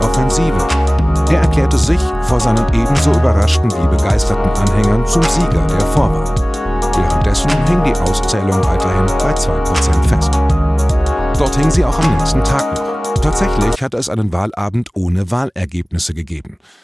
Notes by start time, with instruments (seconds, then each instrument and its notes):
Already playing: sub bass D#1, harmonium G#3 C#4 F#4 A#4, santur A#3 C#4 D#4 F#4 C#5 D#5
0.02 closed hi-hat, cabasa
0.14 closed hi-hat, cabasa
0.30 santur F#4, closed hi-hat, cabasa
0.59 santur A#3, cabasa
0.70 sub bass C#2, santur C#4, clap, closed hi-hat, cabasa
0.87 santur D#5, closed hi-hat, cabasa
0.97 harmonium G#3 C#4 F#4 A#4, kick, low conga
1.16 santur C#5, closed hi-hat, cabasa
1.27 santur D#4, closed hi-hat, cabasa
1.44 kick, closed hi-hat, low conga, cabasa
1.56 santur A#3
1.73 cabasa
1.82 harmonium G#3 C#4 F#4, kick, closed hi-hat, cabasa
1.86 harmonium C#5
2.00 santur F#4, closed hi-hat, cabasa
2.12 sub bass D#1
2.29 santur A#3, kick, closed hi-hat, cabasa
2.40 santur C#4, closed hi-hat, cabasa
2.57 santur D#5, closed hi-hat, cabasa
2.68 kick
2.86 santur C#5, cabasa
2.97 sub bass D#2, santur D#4, clap, closed hi-hat, low conga, cabasa
3.14 closed hi-hat, cabasa
3.26 santur D#4
3.42 closed hi-hat, cabasa
3.53 santur F#4, closed hi-hat, cabasa
3.69 harmonium F#3 G#3 C#4 G#4, santur F4, closed hi-hat, cabasa
3.82 sub bass C#2
3.99 santur F4, closed hi-hat, cabasa
4.08 sub bass D#1, harmonium G#3 C#4 F#4, santur D#4, kick, closed hi-hat, cabasa
4.12 harmonium A#4
4.27 closed hi-hat, cabasa
4.39 santur A#3
4.55 closed hi-hat, cabasa
4.67 closed hi-hat, cabasa
4.84 santur F#4, closed hi-hat, cabasa
5.13 santur A#3, cabasa
5.23 santur C#4, clap, closed hi-hat, cabasa
5.40 santur D#5, closed hi-hat, cabasa
5.50 harmonium G#3 C#4 F#4 A#4, kick, low conga
5.69 santur C#5, closed hi-hat, cabasa
5.80 santur D#4, closed hi-hat, cabasa
5.97 kick, closed hi-hat, low conga, cabasa
6.09 santur A#3
6.26 cabasa
6.35 harmonium G#3 C#4 F#4, kick, closed hi-hat, cabasa
6.39 harmonium C#5
6.54 santur F#4, closed hi-hat, cabasa
6.65 sub bass D#1
6.82 santur A#3, closed hi-hat, cabasa
6.93 santur C#4, closed hi-hat, cabasa
7.10 santur D#5, closed hi-hat, cabasa
7.21 kick
7.39 santur C#5, cabasa
7.50 santur D#4, clap, closed hi-hat, low conga, cabasa
7.67 closed hi-hat, cabasa
7.76 harmonium G#3 C#4 F#4, santur A#3
7.81 harmonium A#4
7.95 closed hi-hat, cabasa
8.06 closed hi-hat, cabasa
8.23 santur F#4, closed hi-hat, cabasa
8.52 santur A#3, cabasa
8.61 harmonium G#3 C#4 F#4 A#4, santur C#4, kick, closed hi-hat, cabasa
8.80 santur D#5, closed hi-hat, cabasa
8.91 sub bass D#1
9.08 santur C#5, closed hi-hat, cabasa
9.20 santur D#4, closed hi-hat, cabasa
9.36 closed hi-hat, cabasa
9.48 santur A#3
9.66 cabasa
9.76 sub bass C#2, clap, closed hi-hat, cabasa
9.93 santur F#4, closed hi-hat, cabasa
10.03 harmonium G#3 C#4 F#4, kick, low conga
10.07 harmonium A#4
10.21 santur A#3, closed hi-hat, cabasa
10.33 santur C#4, closed hi-hat, cabasa
10.50 santur D#5, kick, closed hi-hat, low conga, cabasa
10.78 santur C#5, cabasa
10.88 harmonium G#3 C#4 F#4 C#5, santur D#4, kick, closed hi-hat, cabasa
11.06 closed hi-hat, cabasa
11.18 sub bass D#1, santur A#3
11.35 kick, closed hi-hat, cabasa
11.46 closed hi-hat, cabasa
11.63 santur F#4, closed hi-hat, cabasa
11.74 kick
11.91 santur A#3, cabasa
12.03 santur C#4, clap, closed hi-hat, low conga, cabasa
12.19 santur D#5, closed hi-hat, cabasa
12.29 sub bass G#1, harmonium G#3 C#4 F#4 A#4
12.48 santur C#5, closed hi-hat, cabasa
12.59 santur D#4, closed hi-hat, cabasa
12.76 closed hi-hat, cabasa
12.88 santur A#3
13.05 closed hi-hat, cabasa
13.14 sub bass D#1, harmonium G#3 C#4 F#4, kick, closed hi-hat, cabasa
13.18 harmonium A#4
13.33 santur F#4, closed hi-hat, cabasa
13.61 santur A#3, closed hi-hat, cabasa
13.73 santur D#4, closed hi-hat, cabasa